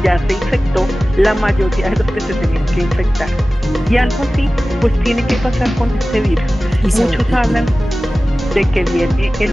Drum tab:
HH |--o---o---o---o-|--o---o---o---o-|--o---o---o---o-|--o---o---o---o-|
SH |x-xxx-xxx-xxx-xx|x-xxx-xxx-xxx-xx|x-xxx-xxx-xxx-xx|x-xxx-xxx-xxx-xx|
SD |r--r---r--r---r-|-r---r--r---r--r|---r--r---r-o--o|--r--r---r--r---|
T2 |-----o----------|-----o--------o-|-----o-------o--|-----o--------o-|
BD |o---o---o---o---|o---o---o---o---|o---o---o---o---|o---o---o---o---|

HH |--o---o---o---o-|
SH |x-xxx-xxx-xxx-xx|
SD |r--r---r--r---r-|
T2 |-----o----------|
BD |o---o---o---o---|